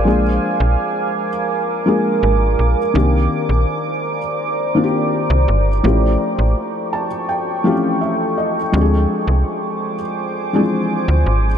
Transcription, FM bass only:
0, 0, Header, 1, 2, 480
1, 0, Start_track
1, 0, Tempo, 722892
1, 37, Time_signature, 4, 2, 24, 8
1, 7684, End_track
2, 0, Start_track
2, 0, Title_t, "FM bass"
2, 0, Program_c, 0, 39
2, 40, Note_on_c, 0, 34, 99
2, 259, Note_off_c, 0, 34, 0
2, 400, Note_on_c, 0, 34, 90
2, 509, Note_off_c, 0, 34, 0
2, 1480, Note_on_c, 0, 32, 91
2, 1699, Note_off_c, 0, 32, 0
2, 1721, Note_on_c, 0, 34, 78
2, 1829, Note_off_c, 0, 34, 0
2, 1959, Note_on_c, 0, 36, 103
2, 2179, Note_off_c, 0, 36, 0
2, 2319, Note_on_c, 0, 34, 84
2, 2428, Note_off_c, 0, 34, 0
2, 3520, Note_on_c, 0, 36, 93
2, 3628, Note_off_c, 0, 36, 0
2, 3640, Note_on_c, 0, 31, 93
2, 3859, Note_off_c, 0, 31, 0
2, 3878, Note_on_c, 0, 33, 107
2, 4098, Note_off_c, 0, 33, 0
2, 4240, Note_on_c, 0, 33, 88
2, 4349, Note_off_c, 0, 33, 0
2, 5800, Note_on_c, 0, 38, 109
2, 6019, Note_off_c, 0, 38, 0
2, 6158, Note_on_c, 0, 36, 89
2, 6268, Note_off_c, 0, 36, 0
2, 7359, Note_on_c, 0, 38, 89
2, 7468, Note_off_c, 0, 38, 0
2, 7479, Note_on_c, 0, 32, 85
2, 7684, Note_off_c, 0, 32, 0
2, 7684, End_track
0, 0, End_of_file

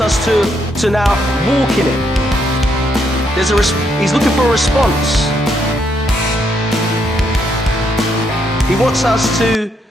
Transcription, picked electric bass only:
0, 0, Header, 1, 2, 480
1, 0, Start_track
1, 0, Tempo, 629591
1, 809, Time_signature, 4, 2, 24, 8
1, 7282, End_track
2, 0, Start_track
2, 0, Title_t, "Picked electric bass"
2, 0, Program_c, 0, 34
2, 0, Note_on_c, 0, 28, 89
2, 78, Note_off_c, 0, 28, 0
2, 89, Note_on_c, 0, 28, 68
2, 319, Note_off_c, 0, 28, 0
2, 339, Note_on_c, 0, 28, 84
2, 564, Note_off_c, 0, 28, 0
2, 575, Note_on_c, 0, 28, 75
2, 803, Note_off_c, 0, 28, 0
2, 810, Note_on_c, 0, 36, 95
2, 1030, Note_off_c, 0, 36, 0
2, 1057, Note_on_c, 0, 36, 75
2, 1274, Note_off_c, 0, 36, 0
2, 1293, Note_on_c, 0, 36, 81
2, 1512, Note_off_c, 0, 36, 0
2, 1530, Note_on_c, 0, 31, 84
2, 1750, Note_off_c, 0, 31, 0
2, 1765, Note_on_c, 0, 36, 95
2, 1987, Note_off_c, 0, 36, 0
2, 2009, Note_on_c, 0, 36, 84
2, 2229, Note_off_c, 0, 36, 0
2, 2254, Note_on_c, 0, 36, 89
2, 2472, Note_off_c, 0, 36, 0
2, 2499, Note_on_c, 0, 38, 83
2, 2714, Note_off_c, 0, 38, 0
2, 2724, Note_on_c, 0, 41, 91
2, 2946, Note_off_c, 0, 41, 0
2, 2974, Note_on_c, 0, 38, 79
2, 3191, Note_off_c, 0, 38, 0
2, 3210, Note_on_c, 0, 38, 86
2, 3429, Note_off_c, 0, 38, 0
2, 3455, Note_on_c, 0, 38, 92
2, 3671, Note_off_c, 0, 38, 0
2, 3683, Note_on_c, 0, 38, 91
2, 3905, Note_off_c, 0, 38, 0
2, 3928, Note_on_c, 0, 38, 79
2, 4147, Note_off_c, 0, 38, 0
2, 4166, Note_on_c, 0, 33, 95
2, 4386, Note_off_c, 0, 33, 0
2, 4408, Note_on_c, 0, 38, 83
2, 4627, Note_off_c, 0, 38, 0
2, 4643, Note_on_c, 0, 33, 105
2, 4864, Note_off_c, 0, 33, 0
2, 4885, Note_on_c, 0, 33, 83
2, 5105, Note_off_c, 0, 33, 0
2, 5128, Note_on_c, 0, 33, 97
2, 5347, Note_off_c, 0, 33, 0
2, 5374, Note_on_c, 0, 28, 88
2, 5590, Note_off_c, 0, 28, 0
2, 5604, Note_on_c, 0, 33, 98
2, 5824, Note_off_c, 0, 33, 0
2, 5840, Note_on_c, 0, 33, 86
2, 6063, Note_off_c, 0, 33, 0
2, 6083, Note_on_c, 0, 33, 80
2, 6304, Note_off_c, 0, 33, 0
2, 6320, Note_on_c, 0, 33, 76
2, 6543, Note_off_c, 0, 33, 0
2, 6561, Note_on_c, 0, 36, 90
2, 6783, Note_off_c, 0, 36, 0
2, 6803, Note_on_c, 0, 33, 87
2, 7024, Note_off_c, 0, 33, 0
2, 7043, Note_on_c, 0, 33, 86
2, 7265, Note_off_c, 0, 33, 0
2, 7282, End_track
0, 0, End_of_file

